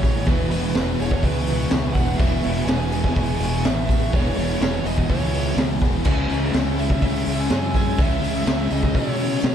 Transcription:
Already playing: A1 E2 B2 E3 G#3 B3 C#4 E4 G#4 B4 C#5 E5 G#5 C#6
0.02 B2 E3 G#4, kick, open hi-hat, tambourine
0.26 E1 E2 B2 E3 G#3 B3 E4 G#4 B4, kick, open hi-hat, tambourine
0.51 E1 B2 E3 B3 B4, open hi-hat, tambourine
0.74 E1 E2 B2 E3 G#3 B3 E4 G#4, snare, open hi-hat, tambourine
0.79 E3
0.99 E1 G#3 B3 E4 G#4 C#5, open hi-hat, tambourine
1.11 kick
1.23 C#2 G#3 B3 C#4 E4 B4, kick, open hi-hat, tambourine
1.27 G#4
1.46 B2 E3 E4 G#4, open hi-hat, tambourine
1.50 G#3 B3
1.70 C#2 E2 B2 E3 G#3 B3 E4, snare, open hi-hat, tambourine
1.75 G#4
1.94 E1 E3 G#4 F#5, kick, open hi-hat, tambourine
1.98 B2
2.17 E1 E2 B2 E3 E5, kick, open hi-hat, tambourine
2.21 E3 G#3 B3 E4 G#4
2.44 E1 E3 B3, open hi-hat
2.48 B2
2.65 E1 E2 E3 G#3 B3 G#5, snare, open hi-hat, tambourine
2.69 E2 B2 E3 E4 G#4
2.91 G#3 B3 E4 G#4, open hi-hat, tambourine
3.04 kick, snare
3.14 E1 G#3 B3 C#4 E4 G#5, kick, open hi-hat, tambourine
3.19 G#4
3.39 E1 E3 G#3 B3 E4 G#4, open hi-hat, tambourine
3.44 B2
3.63 A1 G#3 B3 E4 G#4 E5, snare, open hi-hat, tambourine
3.67 E2 B2 E3
3.88 E3 G#4, kick, open hi-hat, tambourine
3.93 B2
4.11 E1 E2 E3 G#3 B3 E4 G#4 C#5, kick, open hi-hat
4.15 B2 E3, tambourine
4.36 E1 E3 B3 C#5, open hi-hat, tambourine
4.40 B2
4.59 E1 E2 E3 G#3 B3 E4 G#4 C#5, snare, open hi-hat, tambourine
4.63 B2 E3
4.84 E1 G#3 B3 E4 G#4 D#5, open hi-hat, tambourine
4.98 kick
5.08 C#2 G#3 B3 C#4 E4 G#4 C#5, kick, open hi-hat
5.12 tambourine
5.32 E3 G#3 B3 E4 G#4, open hi-hat
5.36 B2
5.56 C#2 E2 B2 G#3 B3 E4 G#4, snare, open hi-hat, tambourine
5.61 E3
5.81 E1 B2 E3 G#4, kick, open hi-hat
5.85 tambourine
6.03 C#2 C#3 E3 G#3 C#4 E4 G#4, kick, tambourine, crash
6.07 C#4 C#5 E6
6.29 C#2 G#3 C#4, open hi-hat, tambourine
6.51 C#2 C#3 G#3 C#4 E4, snare, open hi-hat
6.55 C#4 G#4, tambourine
6.77 C#4 E4 G#4 E5, open hi-hat, tambourine
6.90 kick
7.02 C#2 G#3 C#4 E4 G#4 E5, kick, open hi-hat, tambourine
7.25 C#2 E3 G#3 C#4 E4 G#4, open hi-hat, tambourine
7.40 G#5
7.48 F#2 C#3 G#3 C#4 E4 G#4, snare, open hi-hat, tambourine
7.74 G#3 C#4 G#4 G#5, kick, open hi-hat, tambourine
7.96 C#2 C#3 E3 G#3 C#4 E4 G#4, kick, open hi-hat, tambourine
8.02 E5
8.22 C#2 G#3 C#4, open hi-hat, tambourine
8.45 C#2 C#3 G#3 C#4 E4 G#4, snare, open hi-hat, tambourine
8.68 C#2 C#4 E4 G#4, open hi-hat, tambourine
8.73 D#5
8.83 kick
8.94 B2 G#3 C#4 E4 G#4 C#5, kick, open hi-hat, tambourine
9.17 E3 G#3 C#4 E4 G#4, open hi-hat, tambourine
9.41 B2 C#3 G#3 C#4 E4, snare, open hi-hat, tambourine
9.46 G#4 C#5

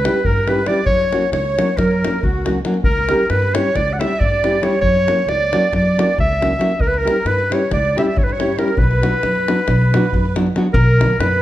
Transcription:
Already playing: B4
0.04 G3 C#4 E4 G4, davul high
0.25 G2 A#4, davul low
0.37 davul high
0.47 G3 C#4 E4 G4 B4, davul high
0.66 G3 C#4 E4 G4 D5, davul high
0.77 davul high
0.86 F#2 C#5, davul low
1.01 davul high
1.12 F#3 A#3 C#4 F#4, davul high
1.22 davul high
1.32 C#2 C#5, davul high
1.45 davul high
1.58 F#3 A#3 C#4 F#4, davul high
1.68 davul high
1.77 F#2 A#4, davul high, davul low
1.91 davul high
2.03 F#3 A#3 C#4 F#4, davul high
2.13 davul high
2.23 C#2 F#4, davul low
2.45 F#3 A#3 C#4 F#4, davul high
2.65 F#3 A#3 C#4 F#4, davul high
2.74 davul high
2.84 C#2 A#4, davul low
2.97 davul high
3.09 G3 C#4 E4 G4, davul high
3.19 davul high
3.30 G2 B4, davul high
3.42 davul high
3.55 G3 C#4 E4 G4 C#5, davul high
3.75 C#2 D5, davul high, davul low
3.88 davul high
3.93 F#5
3.97 G3 C#4 E4 G4 E5 F#5, davul high
4.05 E5
4.20 G2 D5, davul low
4.24 D5
4.32 davul high
4.44 G3 C#4 E4 G4, davul high
4.62 G3 C#4 E4 G4 C#5, davul high
4.66 C#5
4.73 davul high
4.81 F#2 C#5, davul low
4.95 davul high
5.07 F#3 A#3 C#4 F#4, davul high
5.19 davul high
5.27 C#2 D5, davul high
5.41 davul high
5.53 F#3 A#3 C#4 F#4, davul high
5.73 F#2 D5, davul high, davul low
5.86 davul high
5.98 F#3 A#3 C#4 F#4, davul high
6.18 C#2 E5, davul low
6.41 F#3 A#3 C#4 F#4, davul high
6.59 F#3 A#3 C#4 F#4, davul high
6.72 davul high
6.79 C#2 A#4, davul low
6.87 B4
6.94 A#4, davul high
7.04 G3 C#4 E4 G4, davul high
7.16 davul high
7.25 G2 B4, davul high
7.39 davul high
7.50 G3 C#4 E4 G4 C#5, davul high
7.71 C#2 D5, davul high, davul low
7.85 davul high
7.96 G3 C#4 E4 G4 E5, davul high
8.03 E5
8.07 E5
8.16 G2 C#5, davul low
8.24 B4
8.30 C#5, davul high
8.39 G3 C#4 E4 G4, davul high
8.58 G3 C#4 E4 G4 A#4, davul high
8.68 davul high
8.77 B1 B4, davul low
8.91 davul high
9.02 F#3 B3 D4 F#4, davul high
9.14 davul high
9.23 F#2, davul high
9.35 davul high
9.48 F#3 B3 D4 F#4, davul high
9.59 davul high
9.68 B1, davul high, davul low
9.82 davul high
9.94 F#3 B3 D4 F#4, davul high
10.04 davul high
10.13 F#2, davul low
10.25 davul high
10.36 F#3 B3 D4 F#4, davul high
10.47 davul high
10.56 F#3 B3 D4 F#4, davul high
10.73 B1 A#4, davul low
11.00 D3 F#3 B3 D4 F#4, davul high
11.10 davul high
11.19 F#2 B4, davul high

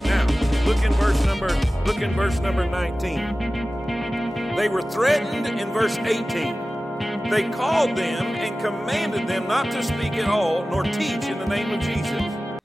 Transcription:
Already playing: C#3 F3 G#3 A#3 D#4
0.04 A#1 A#3, snare, closed hi-hat
0.18 A#3
0.28 A#3, snare, closed hi-hat, low conga
0.41 A#1, snare, closed hi-hat, low conga
0.52 A#3, snare, closed hi-hat
0.66 F4, snare, closed hi-hat, high conga
0.76 closed hi-hat
0.90 snare
1.01 snare, closed hi-hat
1.07 snare, closed hi-hat
1.13 snare, closed hi-hat, low conga
1.20 snare, closed hi-hat
1.24 A#4, kick, closed hi-hat, high conga
1.38 F1
1.48 F1 C#4, closed hi-hat
1.62 F1 A#4, kick, closed hi-hat
1.73 F1
1.86 A#4, closed hi-hat, high conga
1.96 C#3 F3 G#3 A#3 F4, impact
2.10 A#3
2.20 A#3
2.44 A#3
2.58 F4
3.16 G#3
3.40 A#3
3.54 A#3
3.88 A#3
4.02 A#3
4.12 A#3
4.36 A#3
4.50 F4
5.08 G#3
5.32 A#3
5.46 A#3
5.80 A#3
5.94 A#3
6.05 A#3
6.29 A#3
6.42 F4
7.00 G#3
7.24 A#3
7.38 A#3
7.72 A#3
7.86 A#3
7.96 A#3
8.20 A#3
8.34 F4
8.92 G#3
9.16 A#3
9.30 A#3
9.64 A#3 G4
9.78 A#3
9.88 A#3, low conga
10.02 low conga
10.12 A#3
10.26 F4, high conga
10.74 low conga
10.84 G#3, high conga
11.08 A#3
11.22 C#4
11.47 high conga
11.57 A#3
11.70 A#3
11.80 A#3, low conga
11.95 low conga
12.05 A#3
12.19 F4, high conga

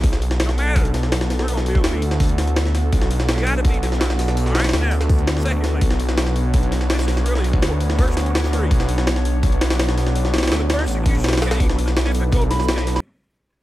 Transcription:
0.03 B1 B3 D4 F#4 A4, kick, open hi-hat
0.13 snare
0.22 open hi-hat
0.31 snare
0.40 snare, open hi-hat
0.49 snare
0.58 open hi-hat
0.76 kick, open hi-hat
0.85 closed hi-hat
0.94 snare, open hi-hat
1.03 snare
1.12 snare, open hi-hat
1.21 snare
1.30 snare, open hi-hat
1.39 snare
1.48 open hi-hat
1.57 snare
1.66 open hi-hat
1.75 kick
1.84 D2, snare, open hi-hat
2.02 open hi-hat
2.11 snare
2.20 kick, open hi-hat
2.29 closed hi-hat
2.38 snare, open hi-hat
2.47 closed hi-hat
2.56 snare, open hi-hat
2.65 snare
2.75 snare, open hi-hat
2.92 B1, kick, open hi-hat
3.01 snare
3.11 open hi-hat
3.20 snare
3.28 snare, open hi-hat
3.38 snare
3.47 open hi-hat
3.65 kick, open hi-hat
3.74 closed hi-hat
3.83 snare, open hi-hat
3.92 snare
4.01 snare, open hi-hat
4.10 snare
4.19 snare, open hi-hat
4.28 snare
4.37 open hi-hat
4.46 snare
4.55 snare, open hi-hat
4.60 snare, open hi-hat
4.64 snare, open hi-hat
4.69 snare, open hi-hat
4.73 D2, snare, open hi-hat
4.91 open hi-hat
5.01 snare
5.09 kick, open hi-hat
5.19 closed hi-hat
5.27 snare, open hi-hat
5.37 snare
5.46 open hi-hat
5.64 snare, open hi-hat
5.81 B1 C#5, kick, open hi-hat
5.91 snare
6.00 open hi-hat
6.09 snare
6.18 snare, open hi-hat
6.27 snare
6.36 open hi-hat
6.54 kick, open hi-hat
6.63 closed hi-hat
6.72 snare, open hi-hat
6.81 snare
6.90 snare, open hi-hat
6.99 snare
7.08 snare, open hi-hat
7.17 snare
7.26 open hi-hat
7.35 snare
7.44 open hi-hat
7.53 kick
7.62 D2, snare, open hi-hat
7.81 open hi-hat
7.90 snare
7.99 kick, open hi-hat
8.08 closed hi-hat
8.17 snare, open hi-hat
8.26 closed hi-hat
8.35 snare, open hi-hat
8.44 snare
8.53 snare, open hi-hat
8.71 B1, kick, open hi-hat
8.80 snare
8.89 open hi-hat
8.98 snare
9.07 snare, open hi-hat
9.16 snare
9.25 open hi-hat
9.43 kick, open hi-hat
9.52 closed hi-hat
9.61 snare, open hi-hat
9.70 snare, open hi-hat
9.79 snare, open hi-hat
9.89 snare
9.97 snare, open hi-hat
10.07 snare
10.15 open hi-hat
10.25 snare
10.34 snare, open hi-hat
10.38 snare, open hi-hat
10.43 snare, open hi-hat
10.47 snare, open hi-hat
10.51 D2, snare, open hi-hat
10.70 snare, open hi-hat
10.79 snare
10.87 A1, open hi-hat
11.06 kick, open hi-hat
11.15 B1, closed hi-hat
11.24 snare, open hi-hat
11.29 snare, open hi-hat
11.33 snare, open hi-hat
11.38 snare, open hi-hat
11.42 snare, open hi-hat
11.51 snare, open hi-hat
11.60 B1 E4 A4, kick, open hi-hat
11.70 snare
11.79 open hi-hat
11.88 snare
11.97 snare, open hi-hat
12.06 snare
12.15 open hi-hat
12.32 kick, open hi-hat
12.41 closed hi-hat
12.51 B5, snare, open hi-hat
12.59 B5, snare
12.69 snare, open hi-hat
12.78 snare
12.87 snare, open hi-hat
12.96 B5, snare

